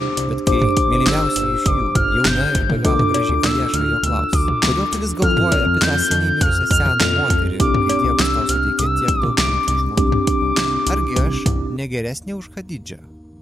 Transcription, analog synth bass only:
0.17 0.38 C2 loud
0.47 0.68 G1 loud
0.92 1.02 G1 loud
1.06 1.27 G1 loud
1.36 1.57 G1 loud
1.66 1.87 G1 loud
1.95 2.16 G1 loud
2.25 2.46 G1 loud
2.55 2.76 G1 loud
2.85 3.05 D2 loud
3.29 3.39 D2 loud
3.44 3.65 D2 loud
3.73 3.94 D2 loud
4.03 4.24 D2 loud
4.33 4.54 D2 loud
4.63 4.83 D2 loud
4.92 5.13 D2 medium
5.22 5.43 F2 loud
5.67 5.77 F2 loud
5.81 6.02 F2 loud
6.11 6.32 F2 loud
6.41 6.62 F2 loud
6.71 6.91 F2 loud
7.00 7.21 F2 loud
7.30 7.51 F2 loud
7.60 7.81 C2 loud
8.04 8.15 C2 loud
8.19 8.40 C2 loud
8.49 8.70 C2 loud
8.79 8.99 C2 loud
9.08 9.29 C2 loud
9.38 9.59 C2 loud
9.68 9.88 C2 loud
9.97 10.18 C2 loud
10.42 10.52 C2 loud
10.57 10.78 C2 loud
10.87 11.07 C2 loud
11.16 11.37 C2 loud
11.46 11.67 C2 loud

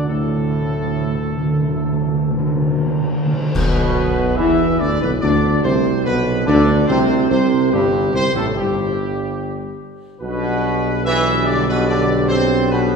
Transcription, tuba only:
0.09 3.18 D2 medium
3.55 4.35 B1 loud
4.38 4.77 E2 medium
4.81 5.00 D2 medium
5.02 5.21 B1 loud
5.23 5.61 D2 loud
5.64 6.08 C2 loud
6.06 6.47 B1 loud
6.47 6.86 D2 loud
6.89 7.28 C2 loud
7.31 7.70 C2 loud
7.73 8.12 G1 medium
8.14 8.34 C2 loud
8.34 8.54 A1 medium
8.55 9.76 G1 medium
10.22 12.96 B1 loud

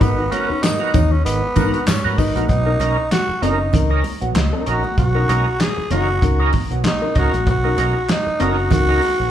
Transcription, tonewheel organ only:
0.00 0.17 G#2 medium
0.00 0.17 D#3 medium
0.18 0.24 F#4 soft
0.18 0.24 A#4 soft
0.31 0.48 B3 medium
0.31 0.49 F#4 medium
0.31 0.49 A#4 medium
0.62 0.80 G#2 medium
0.62 0.80 D#3 medium
0.79 0.93 B3 medium
0.79 0.92 F#4 medium
0.79 0.93 A#4 medium
0.94 1.01 F#4 soft
0.94 1.01 A#4 soft
1.25 1.42 G#2 medium
1.25 1.42 D#3 medium
1.56 1.73 B3 medium
1.56 1.72 F#4 medium
1.56 1.72 A#4 medium
1.73 1.79 F#4 soft
1.73 1.79 A#4 soft
2.04 2.18 B3 medium
2.04 2.18 F#4 medium
2.04 2.18 A#4 medium
2.18 2.35 G#2 medium
2.18 2.35 D#3 medium
2.36 2.49 B3 medium
2.36 2.49 F#4 medium
2.36 2.49 A#4 medium
2.50 2.66 B2 soft
2.50 2.66 F#3 medium
2.66 2.72 D#4 soft
2.66 2.72 A#4 soft
2.80 2.97 C#4 medium
2.80 2.97 D#4 medium
2.80 2.97 A#4 medium
3.41 3.59 C#4 medium
3.41 3.59 D#4 medium
3.41 3.59 A#4 loud
3.90 4.04 C#4 medium
3.90 4.04 D#4 medium
3.90 4.04 A#4 medium
4.21 4.35 B2 medium
4.21 4.35 F#3 medium
4.66 4.83 C#4 medium
4.66 4.84 D#4 medium
4.66 4.84 A#4 medium
4.98 5.15 B2 medium
4.98 5.15 F#3 medium
5.15 5.21 D#4 soft
5.15 5.21 A#4 soft
5.29 5.46 C#4 medium
5.29 5.46 D#4 medium
5.29 5.46 A#4 medium
5.91 6.08 C#4 medium
5.91 6.08 D#4 medium
5.91 6.08 A#4 medium
6.39 6.53 C#4 medium
6.39 6.53 D#4 medium
6.39 6.53 A#4 medium
6.71 6.84 B2 medium
6.71 6.84 F#3 medium
7.15 7.32 C#4 medium
7.15 7.32 D#4 medium
7.15 7.33 A#4 medium
7.46 7.64 B2 medium
7.46 7.64 F#3 medium
7.64 7.70 D#4 soft
7.64 7.70 A#4 soft
7.77 7.95 C#4 medium
7.77 7.95 D#4 medium
7.77 7.95 A#4 medium
8.40 8.57 C#4 medium
8.40 8.57 D#4 medium
8.40 8.57 A#4 medium
8.88 9.02 C#4 medium
8.88 9.02 D#4 medium
8.88 9.02 A#4 medium
9.20 9.30 B2 medium
9.20 9.30 F#3 medium

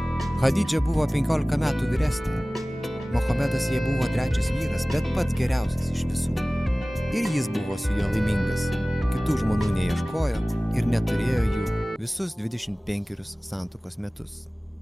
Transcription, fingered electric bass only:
0.00 0.46 E1 medium
0.49 0.62 E2 medium
0.94 1.93 A1 medium
1.96 2.10 E1 medium
2.25 2.39 A1 medium
3.29 4.28 A1 medium
4.31 4.57 E1 loud
4.60 5.46 E1 medium
5.64 6.64 E1 medium
6.66 6.80 B1 medium
6.95 7.09 E1 medium
8.00 8.99 E1 medium
9.02 9.28 B1 medium
9.31 9.87 E1 medium
9.89 10.03 E2 medium
10.35 11.34 A1 medium
11.37 11.51 E1 medium
11.66 11.80 A1 medium

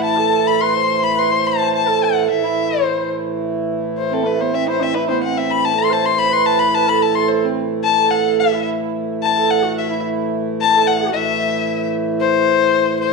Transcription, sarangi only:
0.00 0.19 E4 medium
0.17 0.63 A4 medium
0.62 0.77 B4 medium
0.75 1.17 C5 medium
1.17 1.32 B4 medium
1.30 1.89 C5 medium
1.87 2.42 A4 medium
2.43 3.23 E4 medium
4.11 4.25 C4 medium
4.24 4.41 A3 medium
4.40 4.54 B3 soft
4.52 4.69 C4 medium
4.67 4.82 E4 medium
4.80 4.97 C4 medium
4.95 5.11 E4 medium
5.09 5.24 B3 medium
5.23 5.76 C4 medium
5.76 5.92 A4 medium
5.90 6.17 C5 medium
6.17 6.33 C5 medium
6.32 6.73 B4 medium
6.74 6.89 B4 medium
6.88 7.15 A4 medium
7.16 7.46 A4 medium
7.44 7.58 C4 medium
7.99 8.55 A4 medium
8.54 8.81 E4 medium
9.37 9.64 A4 medium
9.62 9.92 F#4 medium
9.91 10.18 E4 soft
10.72 10.97 A4 medium
11.00 11.25 F#4 soft

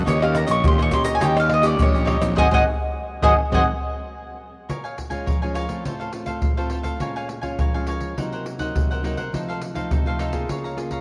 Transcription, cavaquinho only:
0.05 0.19 D#4 medium
0.05 0.20 G4 medium
0.05 0.20 C#5 medium
0.05 0.19 D#5 medium
0.20 0.33 G4 soft
0.20 0.33 C#5 soft
0.20 0.33 D#5 medium
0.34 muted cavaquinho stroke soft
0.47 0.77 G4 medium
0.47 0.76 C#5 medium
0.47 0.76 D#5 medium
0.78 0.90 G4 soft
0.78 0.91 C#5 soft
0.78 0.91 D#5 medium
0.91 1.05 D#4 medium
0.91 1.04 G4 soft
0.91 1.04 C#5 medium
0.91 1.03 D#5 medium
1.04 1.20 G4 medium
1.04 1.20 C#5 medium
1.04 1.19 D#5 medium
1.20 1.34 D#4 medium
1.20 1.35 G4 medium
1.20 1.35 C#5 medium
1.20 1.35 D#5 medium
1.36 1.48 G4 soft
1.36 1.48 C#5 soft
1.36 1.48 D#5 soft
1.49 muted cavaquinho stroke soft
1.62 1.77 G4 medium
1.62 1.77 C#5 medium
1.62 1.77 D#5 medium
1.78 1.92 D#4 soft
1.78 1.92 G4 medium
1.78 1.93 C#5 medium
1.78 1.92 D#5 medium
1.93 2.04 G4 soft
1.93 2.05 C#5 soft
1.93 2.05 D#5 medium
2.05 2.34 D#4 medium
2.05 2.35 G4 medium
2.05 2.35 C#5 medium
2.05 2.35 D#5 medium
2.36 2.46 G#4 loud
2.36 2.46 C5 loud
2.36 2.46 D#5 medium
2.51 2.61 G#4 loud
2.51 2.61 C5 medium
2.51 2.61 D#5 medium
3.22 3.32 G#4 medium
3.22 3.32 C5 medium
3.22 3.32 D#5 medium
3.52 3.62 G#4 medium
3.52 3.62 C5 medium
3.52 3.62 D#5 medium
4.69 4.82 A#4 soft
4.69 4.82 C#5 soft
4.69 4.83 F5 soft
4.69 4.83 G#5 soft
4.84 4.96 C#5 soft
4.84 4.97 F5 soft
4.84 4.97 G#5 medium
4.98 muted cavaquinho stroke soft
5.10 5.25 C#5 soft
5.10 5.25 F5 medium
5.10 5.24 G#5 medium
5.26 5.40 A#4 soft
5.26 5.40 C#5 soft
5.26 5.40 F5 soft
5.26 5.40 G#5 soft
5.42 5.53 C#5 soft
5.42 5.54 F5 medium
5.42 5.54 G#5 medium
5.54 5.83 A#4 medium
5.54 5.83 C#5 medium
5.54 5.83 F5 medium
5.54 5.83 G#5 medium
5.85 5.98 F4 soft
5.85 5.98 A4 soft
5.85 5.98 C5 soft
5.85 5.98 F5 soft
6.00 6.12 A4 soft
6.00 6.12 C5 soft
6.00 6.12 F5 medium
6.13 muted cavaquinho stroke soft
6.26 6.56 A4 soft
6.26 6.56 C5 soft
6.26 6.55 F5 medium
6.57 6.70 A4 soft
6.57 6.70 C5 medium
6.57 6.70 F5 medium
6.70 6.84 F4 soft
6.70 6.84 A4 soft
6.70 6.83 C5 soft
6.70 6.82 F5 soft
6.83 6.99 A4 soft
6.83 6.98 C5 soft
6.83 6.98 F5 medium
7.00 7.14 A#4 soft
7.00 7.14 C#5 soft
7.00 7.14 F5 soft
7.00 7.15 G#5 medium
7.16 7.28 C#5 soft
7.16 7.28 F5 medium
7.16 7.28 G#5 medium
7.29 muted cavaquinho stroke soft
7.41 7.57 C#5 soft
7.41 7.57 F5 medium
7.41 7.56 G#5 medium
7.59 7.72 A#4 soft
7.59 7.73 C#5 soft
7.59 7.73 F5 soft
7.59 7.73 G#5 soft
7.74 7.87 C#5 medium
7.74 7.87 F5 medium
7.74 7.87 G#5 medium
7.87 8.16 A#4 medium
7.87 8.16 C#5 medium
7.87 8.16 F5 medium
7.87 8.17 G#5 medium
8.17 8.31 D#4 soft
8.17 8.31 A#4 soft
8.17 8.31 C5 soft
8.17 8.31 F#5 soft
8.33 8.45 A#4 soft
8.33 8.45 C5 medium
8.33 8.45 F#5 medium
8.46 muted cavaquinho stroke soft
8.59 8.89 A#4 soft
8.59 8.89 C5 soft
8.59 8.88 F#5 medium
8.91 9.03 A#4 soft
8.91 9.04 C5 medium
8.91 9.04 F#5 medium
9.04 9.18 D#4 soft
9.04 9.18 A#4 soft
9.04 9.17 C5 medium
9.04 9.16 F#5 soft
9.17 9.33 A#4 soft
9.17 9.32 C5 medium
9.17 9.32 F#5 medium
9.34 9.47 D#4 soft
9.34 9.47 A4 soft
9.34 9.48 C5 soft
9.34 9.47 F5 soft
9.48 9.61 A4 soft
9.48 9.61 C5 medium
9.48 9.61 F5 medium
9.61 muted cavaquinho stroke soft
9.75 9.91 A4 medium
9.75 9.90 C5 medium
9.75 9.90 F5 medium
9.92 10.05 D#4 soft
9.92 10.05 A4 soft
9.92 10.06 C5 medium
9.92 10.06 F5 soft
10.07 10.18 A4 soft
10.07 10.19 C5 medium
10.07 10.19 F5 medium
10.19 10.48 D#4 medium
10.19 10.48 A4 medium
10.19 10.49 C5 medium
10.19 10.49 F5 medium
10.50 10.64 G#4 soft
10.50 10.64 C#5 soft
10.50 10.64 F5 soft
10.50 10.63 A#5 soft
10.64 10.78 C#5 soft
10.64 10.78 F5 soft
10.64 10.78 A#5 medium
10.79 muted cavaquinho stroke soft
10.92 11.01 C#5 soft
10.92 11.01 F5 medium
10.92 11.01 A#5 medium

